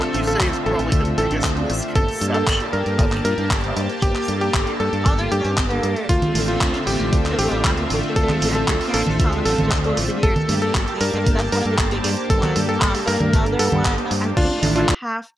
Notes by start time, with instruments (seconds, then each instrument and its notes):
Already playing: analog synth pad D3 A3 C4 F4 E5, analog polysynth C4 D4 F4 D5, electric grand piano A4
0.02 clap, closed hi-hat
0.14 fingered electric bass A1, analog polysynth C4 D4 F4 A4, closed hi-hat
0.27 electric grand piano A4, closed hi-hat
0.40 fingered electric bass D2, kick, clap, closed hi-hat
0.53 analog polysynth C4 D4 F4 A4, closed hi-hat
0.66 fingered electric bass A1, electric grand piano A4, closed hi-hat
0.79 fingered electric bass A1, closed hi-hat
0.92 fingered electric bass D2, analog polysynth C4 D4 F4 A4, kick, closed hi-hat
1.05 closed hi-hat
1.18 fingered electric bass A1, electric grand piano A4, closed hi-hat
1.31 fingered electric bass A1, analog polysynth C4 D4 F4 A4, closed hi-hat
1.44 fingered electric bass D2, kick, clap, closed hi-hat
1.57 analog polysynth C4 D4 F4 D5, closed hi-hat
1.70 fingered electric bass A1, closed hi-hat
1.83 closed hi-hat
1.95 fingered electric bass G1, analog synth pad A#3 G4 A5, electric grand piano A4, kick, closed hi-hat
2.08 closed hi-hat
2.21 fingered electric bass G2, analog polysynth A#3 D4 G4 A4, closed hi-hat
2.34 electric grand piano A4, closed hi-hat
2.47 fingered electric bass G1, kick, clap, closed hi-hat
2.60 analog polysynth A#3 D4 G4 A4, closed hi-hat
2.73 fingered electric bass G2, electric grand piano A#4, closed hi-hat
2.86 fingered electric bass G2, closed hi-hat
2.99 fingered electric bass G1, analog polysynth A#3 D4 G4 A4, kick, closed hi-hat
3.12 clap, closed hi-hat
3.25 fingered electric bass G2, electric grand piano A#4, closed hi-hat
3.38 fingered electric bass G2, analog polysynth A#3 D4 G4 A4, closed hi-hat
3.51 fingered electric bass G1, kick, clap, closed hi-hat
3.64 analog polysynth A#3 D4 G4 C5, closed hi-hat
3.77 fingered electric bass G2, closed hi-hat
3.90 closed hi-hat
4.02 fingered electric bass G1, electric grand piano G4, kick, closed hi-hat
4.15 clap, closed hi-hat
4.28 fingered electric bass G2, analog polysynth A#3 D4 G4 A4, closed hi-hat
4.41 electric grand piano G4, closed hi-hat
4.54 fingered electric bass G1, kick, clap, closed hi-hat
4.67 analog polysynth A#3 D4 G4 A4, closed hi-hat
4.80 fingered electric bass G2, electric grand piano A4, closed hi-hat
4.93 fingered electric bass G2, closed hi-hat
5.06 fingered electric bass G1, analog polysynth A#3 D4 G4 A4, kick, closed hi-hat
5.19 closed hi-hat
5.32 fingered electric bass G2, electric grand piano G4, closed hi-hat
5.45 fingered electric bass G2, closed hi-hat
5.58 fingered electric bass G1, kick, clap, closed hi-hat
5.70 analog polysynth A#3 D4 G4 A4, closed hi-hat
5.83 fingered electric bass G2, closed hi-hat
5.96 closed hi-hat
6.09 fingered electric bass D2, analog synth pad D3 A3 C4 F4 E5, electric grand piano F4, kick, closed hi-hat
6.22 closed hi-hat, high conga
6.35 fingered electric bass A1, analog polysynth C4 D4 F4 A4, open hi-hat
6.48 electric grand piano F4
6.61 fingered electric bass D2, kick, clap, closed hi-hat
6.74 analog polysynth C4 D4 F4 A4, closed hi-hat
6.87 fingered electric bass A1, electric grand piano G4, open hi-hat
7.00 fingered electric bass A1, closed hi-hat
7.13 fingered electric bass D2, analog polysynth C4 D4 F4 A4, kick, closed hi-hat
7.26 clap, closed hi-hat
7.39 fingered electric bass A1, electric grand piano G4, open hi-hat
7.51 fingered electric bass A1, analog polysynth C4 D4 F4 A4, closed hi-hat
7.64 fingered electric bass D2, kick, clap, closed hi-hat
7.77 analog polysynth C4 D4 F4 D5, closed hi-hat
7.90 fingered electric bass A1, open hi-hat
8.03 closed hi-hat
8.16 fingered electric bass D2, electric grand piano A4, kick, closed hi-hat
8.29 clap, closed hi-hat, high conga
8.42 fingered electric bass A1, analog polysynth C4 D4 F4 A4, open hi-hat
8.55 electric grand piano A4, closed hi-hat
8.68 fingered electric bass D2, kick, clap, closed hi-hat
8.81 analog polysynth C4 D4 F4 A4, open hi-hat
8.94 fingered electric bass A1, electric grand piano A4, open hi-hat
9.07 fingered electric bass A1, closed hi-hat, high conga
9.20 fingered electric bass D2, analog polysynth C4 D4 F4 A4, kick, closed hi-hat
9.33 closed hi-hat
9.45 fingered electric bass A1, electric grand piano A4, open hi-hat
9.58 fingered electric bass A1, analog polysynth C4 D4 F4 A4, closed hi-hat, high conga
9.71 fingered electric bass D2, kick, clap, closed hi-hat
9.84 analog polysynth C4 D4 F4 D5, closed hi-hat
9.97 fingered electric bass A1, open hi-hat
10.10 closed hi-hat
10.23 fingered electric bass G1, analog synth pad A#3 G4 A5, electric grand piano A4, kick, closed hi-hat
10.36 closed hi-hat, high conga
10.49 fingered electric bass G2, analog polysynth A#3 D4 G4 A4, open hi-hat
10.62 electric grand piano A4, closed hi-hat
10.75 fingered electric bass G1, kick, clap, closed hi-hat
10.88 analog polysynth A#3 D4 G4 A4, closed hi-hat
11.01 fingered electric bass G2, electric grand piano A#4, open hi-hat
11.14 fingered electric bass G2, closed hi-hat
11.27 fingered electric bass G1, analog polysynth A#3 D4 G4 A4, kick, closed hi-hat
11.39 clap, closed hi-hat
11.52 fingered electric bass G2, electric grand piano A#4, open hi-hat
11.65 fingered electric bass G2, analog polysynth A#3 D4 G4 A4, closed hi-hat
11.78 fingered electric bass G1, kick, clap, closed hi-hat
11.91 analog polysynth A#3 D4 G4 C5, closed hi-hat
12.04 fingered electric bass G2, open hi-hat
12.17 closed hi-hat
12.30 fingered electric bass G1, electric grand piano A4, kick, closed hi-hat
12.43 clap, closed hi-hat, high conga
12.56 fingered electric bass G2, analog polysynth A#3 D4 G4 A4, open hi-hat
12.69 electric grand piano A4, closed hi-hat
12.82 fingered electric bass G1, kick, clap, closed hi-hat
12.95 analog polysynth A#3 D4 G4 A4, open hi-hat
13.08 fingered electric bass G2, electric grand piano A#4, open hi-hat
13.20 fingered electric bass G2, closed hi-hat, high conga
13.33 fingered electric bass G1, analog polysynth A#3 D4 G4 A4, kick, closed hi-hat
13.46 closed hi-hat
13.59 fingered electric bass G2, electric grand piano A4, open hi-hat
13.72 fingered electric bass G2, analog polysynth A#3 D4 G4 A4, closed hi-hat, high conga
13.85 fingered electric bass G1, kick, clap, closed hi-hat
13.98 analog polysynth A#3 D4 G4 C5, closed hi-hat
14.11 fingered electric bass G2, open hi-hat
14.24 closed hi-hat
14.37 fingered electric bass D2, analog synth pad F3 A3 D4, electric grand piano D4 F4, kick, closed hi-hat, crash
14.50 closed hi-hat
14.63 fingered electric bass A1, analog polysynth A3 D4 F4 A4, open hi-hat, high conga
14.76 electric grand piano D4 F4, closed hi-hat
14.89 fingered electric bass D2, kick, clap, closed hi-hat